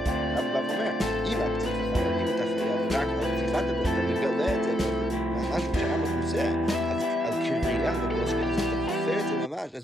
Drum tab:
CC |------------|------------|------------|x-----------|
HH |x-x-x-x-x-x-|x-x-x-x-x-x-|x-x-x-x-x---|--x-x-x-x-x-|
SD |------o-----|------o-----|------o---oo|------o-----|
BD |o-----------|o-----------|o---o-------|o-----------|

CC |------------|
HH |x-x-x-x-x-x-|
SD |------o-----|
BD |o-----------|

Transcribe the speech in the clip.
רב בא ואומר, אם הפתיחה חייב, אם אתה חייב רק על פתיחת הבור, שאתה מגלה את זה, ומשהו שהיה מכוסה, אז על קריאה לכל שכן, אז אתה חופר את זה ממש, אז